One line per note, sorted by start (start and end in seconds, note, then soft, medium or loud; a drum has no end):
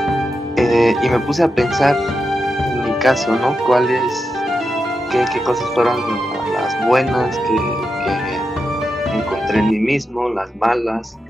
0.00 3.08 G2 medium
0.00 3.08 D3 medium
0.00 0.18 G4 medium
0.00 0.20 G5 medium
0.08 frame drum medium
0.57 0.70 A4 medium
0.57 0.70 A5 medium
0.57 frame drum medium
0.70 0.94 A#4 medium
0.70 0.97 A#5 loud
0.95 1.18 G4 medium
0.95 1.20 G5 medium
1.08 frame drum medium
1.57 1.70 F4 medium
1.57 1.72 F5 loud
1.57 frame drum medium
1.70 2.06 G4 medium
1.70 1.84 G5 loud
1.84 2.10 F5 loud
2.08 2.80 G4 medium
2.08 2.85 G5 medium
2.08 frame drum medium
2.59 frame drum medium
2.83 3.08 D4 medium
2.83 3.09 D5 medium
2.83 frame drum soft
3.09 7.06 G2 medium
3.09 7.06 D3 medium
3.09 3.22 E4 medium
3.09 3.22 E5 medium
3.21 3.33 F4 medium
3.21 3.34 F5 medium
3.33 3.58 G4 medium
3.33 3.59 G5 medium
3.58 3.83 A#4 medium
3.58 3.85 A#5 medium
3.83 3.95 A4 medium
3.83 3.97 A5 medium
3.95 4.08 A#4 medium
3.95 4.10 A#5 medium
4.08 4.34 A4 medium
4.08 4.34 A5 medium
4.34 4.47 G4 medium
4.34 4.47 G5 medium
4.47 4.60 F4 medium
4.47 4.60 F5 medium
4.60 4.85 E4 medium
4.60 4.84 E5 medium
4.84 5.10 F4 medium
4.84 5.10 F5 medium
5.10 5.22 G4 medium
5.10 5.23 G5 loud
5.23 5.33 A4 medium
5.23 5.35 A5 medium
5.35 5.60 A#4 medium
5.35 5.60 A#5 medium
5.60 5.84 D5 medium
5.60 5.85 D6 loud
5.85 5.97 C5 medium
5.85 5.97 C6 loud
5.97 6.09 D5 medium
5.97 6.09 D6 loud
6.08 6.34 C5 medium
6.08 6.34 C6 loud
6.34 6.47 A#4 medium
6.34 6.42 A#5 medium
6.42 6.58 A4 medium
6.42 6.58 A5 medium
6.42 6.46 A#5 medium
6.58 6.82 G4 medium
6.58 6.82 G5 medium
6.82 7.06 F4 medium
6.82 7.08 F5 medium
7.07 9.71 G2 medium
7.07 9.71 D3 medium
7.07 7.20 G4 medium
7.07 7.20 G5 medium
7.07 frame drum medium
7.20 7.33 A4 medium
7.20 7.33 A5 medium
7.33 7.57 A#4 medium
7.33 7.58 A#5 medium
7.57 7.83 D5 medium
7.57 7.83 D6 medium
7.57 frame drum medium
7.82 8.07 F4 medium
7.82 8.08 F5 medium
8.07 8.19 G4 medium
8.07 8.20 G5 medium
8.07 frame drum medium
8.19 8.32 A4 medium
8.19 8.33 A5 medium
8.31 8.56 A#4 medium
8.31 8.57 A#5 medium
8.56 8.82 D5 medium
8.56 8.82 D6 medium
8.56 frame drum medium
8.81 9.07 D4 medium
8.81 9.07 D5 medium
9.06 9.18 E4 medium
9.06 9.19 E5 medium
9.06 frame drum medium
9.19 9.30 F4 medium
9.19 9.32 F5 medium
9.30 9.56 G4 medium
9.30 9.57 G5 medium
9.55 9.71 A#4 medium
9.55 9.71 A#5 medium
9.55 frame drum medium